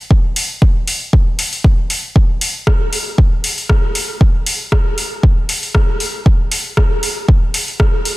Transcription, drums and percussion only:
0, 0, Header, 1, 2, 480
1, 0, Start_track
1, 0, Tempo, 512821
1, 99, Time_signature, 4, 2, 24, 8
1, 7644, End_track
2, 0, Start_track
2, 0, Title_t, "Drums"
2, 99, Note_on_c, 9, 36, 109
2, 192, Note_off_c, 9, 36, 0
2, 339, Note_on_c, 9, 46, 83
2, 433, Note_off_c, 9, 46, 0
2, 579, Note_on_c, 9, 36, 102
2, 673, Note_off_c, 9, 36, 0
2, 819, Note_on_c, 9, 46, 74
2, 913, Note_off_c, 9, 46, 0
2, 1059, Note_on_c, 9, 36, 115
2, 1152, Note_off_c, 9, 36, 0
2, 1299, Note_on_c, 9, 46, 82
2, 1392, Note_off_c, 9, 46, 0
2, 1429, Note_on_c, 9, 46, 34
2, 1523, Note_off_c, 9, 46, 0
2, 1539, Note_on_c, 9, 36, 112
2, 1632, Note_off_c, 9, 36, 0
2, 1779, Note_on_c, 9, 46, 65
2, 1872, Note_off_c, 9, 46, 0
2, 2019, Note_on_c, 9, 36, 112
2, 2112, Note_off_c, 9, 36, 0
2, 2259, Note_on_c, 9, 46, 83
2, 2352, Note_off_c, 9, 46, 0
2, 2499, Note_on_c, 9, 36, 107
2, 2499, Note_on_c, 9, 37, 76
2, 2592, Note_off_c, 9, 36, 0
2, 2593, Note_off_c, 9, 37, 0
2, 2739, Note_on_c, 9, 46, 69
2, 2832, Note_off_c, 9, 46, 0
2, 2979, Note_on_c, 9, 36, 119
2, 3072, Note_off_c, 9, 36, 0
2, 3219, Note_on_c, 9, 46, 77
2, 3313, Note_off_c, 9, 46, 0
2, 3350, Note_on_c, 9, 46, 33
2, 3444, Note_off_c, 9, 46, 0
2, 3459, Note_on_c, 9, 36, 107
2, 3459, Note_on_c, 9, 37, 76
2, 3552, Note_off_c, 9, 36, 0
2, 3552, Note_off_c, 9, 37, 0
2, 3699, Note_on_c, 9, 46, 69
2, 3792, Note_off_c, 9, 46, 0
2, 3938, Note_on_c, 9, 36, 109
2, 4032, Note_off_c, 9, 36, 0
2, 4179, Note_on_c, 9, 46, 80
2, 4272, Note_off_c, 9, 46, 0
2, 4418, Note_on_c, 9, 36, 104
2, 4419, Note_on_c, 9, 37, 81
2, 4512, Note_off_c, 9, 36, 0
2, 4513, Note_off_c, 9, 37, 0
2, 4659, Note_on_c, 9, 46, 68
2, 4752, Note_off_c, 9, 46, 0
2, 4898, Note_on_c, 9, 36, 113
2, 4992, Note_off_c, 9, 36, 0
2, 5139, Note_on_c, 9, 46, 73
2, 5232, Note_off_c, 9, 46, 0
2, 5269, Note_on_c, 9, 46, 33
2, 5363, Note_off_c, 9, 46, 0
2, 5378, Note_on_c, 9, 37, 76
2, 5379, Note_on_c, 9, 36, 101
2, 5472, Note_off_c, 9, 36, 0
2, 5472, Note_off_c, 9, 37, 0
2, 5618, Note_on_c, 9, 46, 62
2, 5712, Note_off_c, 9, 46, 0
2, 5858, Note_on_c, 9, 36, 111
2, 5952, Note_off_c, 9, 36, 0
2, 6098, Note_on_c, 9, 46, 81
2, 6192, Note_off_c, 9, 46, 0
2, 6338, Note_on_c, 9, 36, 99
2, 6338, Note_on_c, 9, 37, 83
2, 6432, Note_off_c, 9, 36, 0
2, 6432, Note_off_c, 9, 37, 0
2, 6579, Note_on_c, 9, 46, 67
2, 6672, Note_off_c, 9, 46, 0
2, 6818, Note_on_c, 9, 36, 112
2, 6912, Note_off_c, 9, 36, 0
2, 7059, Note_on_c, 9, 46, 76
2, 7152, Note_off_c, 9, 46, 0
2, 7189, Note_on_c, 9, 46, 31
2, 7283, Note_off_c, 9, 46, 0
2, 7298, Note_on_c, 9, 36, 103
2, 7299, Note_on_c, 9, 37, 79
2, 7392, Note_off_c, 9, 36, 0
2, 7392, Note_off_c, 9, 37, 0
2, 7539, Note_on_c, 9, 46, 62
2, 7632, Note_off_c, 9, 46, 0
2, 7644, End_track
0, 0, End_of_file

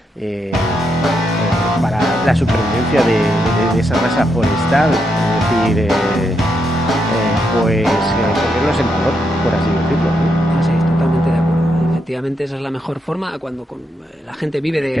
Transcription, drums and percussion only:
0, 0, Header, 1, 2, 480
1, 0, Start_track
1, 0, Key_signature, 1, "minor"
1, 0, Tempo, 487409
1, 539, Time_signature, 4, 2, 24, 8
1, 12444, End_track
2, 0, Start_track
2, 0, Title_t, "Drums"
2, 541, Note_on_c, 9, 36, 103
2, 541, Note_on_c, 9, 46, 82
2, 639, Note_off_c, 9, 36, 0
2, 640, Note_off_c, 9, 46, 0
2, 781, Note_on_c, 9, 46, 63
2, 879, Note_off_c, 9, 46, 0
2, 1018, Note_on_c, 9, 46, 77
2, 1024, Note_on_c, 9, 38, 109
2, 1117, Note_off_c, 9, 46, 0
2, 1123, Note_off_c, 9, 38, 0
2, 1263, Note_on_c, 9, 46, 57
2, 1361, Note_off_c, 9, 46, 0
2, 1500, Note_on_c, 9, 36, 110
2, 1503, Note_on_c, 9, 46, 80
2, 1598, Note_off_c, 9, 36, 0
2, 1602, Note_off_c, 9, 46, 0
2, 1742, Note_on_c, 9, 46, 61
2, 1841, Note_off_c, 9, 46, 0
2, 1979, Note_on_c, 9, 46, 80
2, 1985, Note_on_c, 9, 38, 115
2, 2078, Note_off_c, 9, 46, 0
2, 2084, Note_off_c, 9, 38, 0
2, 2218, Note_on_c, 9, 46, 56
2, 2316, Note_off_c, 9, 46, 0
2, 2455, Note_on_c, 9, 36, 110
2, 2460, Note_on_c, 9, 46, 76
2, 2554, Note_off_c, 9, 36, 0
2, 2559, Note_off_c, 9, 46, 0
2, 2693, Note_on_c, 9, 46, 63
2, 2791, Note_off_c, 9, 46, 0
2, 2928, Note_on_c, 9, 46, 78
2, 2934, Note_on_c, 9, 38, 114
2, 3026, Note_off_c, 9, 46, 0
2, 3032, Note_off_c, 9, 38, 0
2, 3176, Note_on_c, 9, 46, 57
2, 3274, Note_off_c, 9, 46, 0
2, 3407, Note_on_c, 9, 46, 71
2, 3408, Note_on_c, 9, 36, 100
2, 3506, Note_off_c, 9, 36, 0
2, 3506, Note_off_c, 9, 46, 0
2, 3646, Note_on_c, 9, 46, 53
2, 3744, Note_off_c, 9, 46, 0
2, 3880, Note_on_c, 9, 46, 72
2, 3886, Note_on_c, 9, 38, 111
2, 3978, Note_off_c, 9, 46, 0
2, 3984, Note_off_c, 9, 38, 0
2, 4121, Note_on_c, 9, 46, 52
2, 4219, Note_off_c, 9, 46, 0
2, 4366, Note_on_c, 9, 36, 103
2, 4366, Note_on_c, 9, 46, 77
2, 4464, Note_off_c, 9, 36, 0
2, 4464, Note_off_c, 9, 46, 0
2, 4607, Note_on_c, 9, 46, 57
2, 4705, Note_off_c, 9, 46, 0
2, 4844, Note_on_c, 9, 46, 73
2, 4850, Note_on_c, 9, 38, 109
2, 4943, Note_off_c, 9, 46, 0
2, 4949, Note_off_c, 9, 38, 0
2, 5084, Note_on_c, 9, 46, 59
2, 5182, Note_off_c, 9, 46, 0
2, 5328, Note_on_c, 9, 36, 106
2, 5328, Note_on_c, 9, 46, 89
2, 5426, Note_off_c, 9, 46, 0
2, 5427, Note_off_c, 9, 36, 0
2, 5567, Note_on_c, 9, 46, 58
2, 5666, Note_off_c, 9, 46, 0
2, 5803, Note_on_c, 9, 46, 81
2, 5809, Note_on_c, 9, 38, 110
2, 5901, Note_off_c, 9, 46, 0
2, 5907, Note_off_c, 9, 38, 0
2, 6051, Note_on_c, 9, 46, 57
2, 6149, Note_off_c, 9, 46, 0
2, 6292, Note_on_c, 9, 46, 84
2, 6294, Note_on_c, 9, 36, 106
2, 6390, Note_off_c, 9, 46, 0
2, 6392, Note_off_c, 9, 36, 0
2, 6536, Note_on_c, 9, 46, 66
2, 6635, Note_off_c, 9, 46, 0
2, 6775, Note_on_c, 9, 46, 83
2, 6781, Note_on_c, 9, 38, 106
2, 6874, Note_off_c, 9, 46, 0
2, 6880, Note_off_c, 9, 38, 0
2, 7017, Note_on_c, 9, 46, 60
2, 7116, Note_off_c, 9, 46, 0
2, 7257, Note_on_c, 9, 36, 100
2, 7258, Note_on_c, 9, 46, 79
2, 7356, Note_off_c, 9, 36, 0
2, 7356, Note_off_c, 9, 46, 0
2, 7503, Note_on_c, 9, 46, 53
2, 7602, Note_off_c, 9, 46, 0
2, 7735, Note_on_c, 9, 46, 70
2, 7741, Note_on_c, 9, 38, 113
2, 7834, Note_off_c, 9, 46, 0
2, 7840, Note_off_c, 9, 38, 0
2, 7981, Note_on_c, 9, 36, 55
2, 8080, Note_off_c, 9, 36, 0
2, 8106, Note_on_c, 9, 43, 92
2, 8204, Note_off_c, 9, 43, 0
2, 8224, Note_on_c, 9, 52, 77
2, 8230, Note_on_c, 9, 38, 99
2, 8322, Note_off_c, 9, 52, 0
2, 8328, Note_off_c, 9, 38, 0
2, 12444, End_track
0, 0, End_of_file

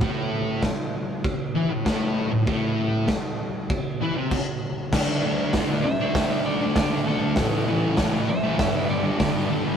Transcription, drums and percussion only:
0, 0, Header, 1, 2, 480
1, 0, Start_track
1, 0, Tempo, 612870
1, 9, Time_signature, 4, 2, 24, 8
1, 7644, End_track
2, 0, Start_track
2, 0, Title_t, "Drums"
2, 6, Note_on_c, 9, 49, 57
2, 10, Note_on_c, 9, 36, 112
2, 85, Note_off_c, 9, 49, 0
2, 88, Note_off_c, 9, 36, 0
2, 489, Note_on_c, 9, 38, 107
2, 491, Note_on_c, 9, 36, 105
2, 492, Note_on_c, 9, 49, 54
2, 567, Note_off_c, 9, 38, 0
2, 569, Note_off_c, 9, 36, 0
2, 571, Note_off_c, 9, 49, 0
2, 974, Note_on_c, 9, 49, 54
2, 975, Note_on_c, 9, 36, 110
2, 1052, Note_off_c, 9, 49, 0
2, 1053, Note_off_c, 9, 36, 0
2, 1457, Note_on_c, 9, 36, 110
2, 1457, Note_on_c, 9, 38, 109
2, 1461, Note_on_c, 9, 49, 51
2, 1536, Note_off_c, 9, 36, 0
2, 1536, Note_off_c, 9, 38, 0
2, 1539, Note_off_c, 9, 49, 0
2, 1936, Note_on_c, 9, 49, 55
2, 1937, Note_on_c, 9, 36, 112
2, 2014, Note_off_c, 9, 49, 0
2, 2015, Note_off_c, 9, 36, 0
2, 2412, Note_on_c, 9, 38, 113
2, 2415, Note_on_c, 9, 49, 56
2, 2417, Note_on_c, 9, 36, 104
2, 2490, Note_off_c, 9, 38, 0
2, 2493, Note_off_c, 9, 49, 0
2, 2495, Note_off_c, 9, 36, 0
2, 2896, Note_on_c, 9, 49, 58
2, 2898, Note_on_c, 9, 36, 108
2, 2974, Note_off_c, 9, 49, 0
2, 2976, Note_off_c, 9, 36, 0
2, 3379, Note_on_c, 9, 36, 104
2, 3380, Note_on_c, 9, 57, 97
2, 3457, Note_off_c, 9, 36, 0
2, 3458, Note_off_c, 9, 57, 0
2, 3858, Note_on_c, 9, 38, 110
2, 3859, Note_on_c, 9, 36, 113
2, 3861, Note_on_c, 9, 57, 126
2, 3936, Note_off_c, 9, 38, 0
2, 3937, Note_off_c, 9, 36, 0
2, 3940, Note_off_c, 9, 57, 0
2, 4333, Note_on_c, 9, 38, 111
2, 4337, Note_on_c, 9, 46, 62
2, 4338, Note_on_c, 9, 36, 105
2, 4412, Note_off_c, 9, 38, 0
2, 4415, Note_off_c, 9, 46, 0
2, 4416, Note_off_c, 9, 36, 0
2, 4816, Note_on_c, 9, 36, 115
2, 4816, Note_on_c, 9, 38, 117
2, 4819, Note_on_c, 9, 46, 64
2, 4895, Note_off_c, 9, 36, 0
2, 4895, Note_off_c, 9, 38, 0
2, 4898, Note_off_c, 9, 46, 0
2, 5291, Note_on_c, 9, 38, 119
2, 5294, Note_on_c, 9, 36, 118
2, 5295, Note_on_c, 9, 46, 63
2, 5370, Note_off_c, 9, 38, 0
2, 5373, Note_off_c, 9, 36, 0
2, 5373, Note_off_c, 9, 46, 0
2, 5764, Note_on_c, 9, 38, 116
2, 5767, Note_on_c, 9, 46, 65
2, 5772, Note_on_c, 9, 36, 119
2, 5842, Note_off_c, 9, 38, 0
2, 5845, Note_off_c, 9, 46, 0
2, 5850, Note_off_c, 9, 36, 0
2, 6244, Note_on_c, 9, 38, 116
2, 6247, Note_on_c, 9, 46, 65
2, 6250, Note_on_c, 9, 36, 109
2, 6322, Note_off_c, 9, 38, 0
2, 6326, Note_off_c, 9, 46, 0
2, 6329, Note_off_c, 9, 36, 0
2, 6729, Note_on_c, 9, 36, 117
2, 6729, Note_on_c, 9, 38, 123
2, 6732, Note_on_c, 9, 46, 66
2, 6807, Note_off_c, 9, 38, 0
2, 6808, Note_off_c, 9, 36, 0
2, 6810, Note_off_c, 9, 46, 0
2, 7204, Note_on_c, 9, 38, 121
2, 7206, Note_on_c, 9, 36, 115
2, 7207, Note_on_c, 9, 46, 71
2, 7283, Note_off_c, 9, 38, 0
2, 7285, Note_off_c, 9, 36, 0
2, 7286, Note_off_c, 9, 46, 0
2, 7644, End_track
0, 0, End_of_file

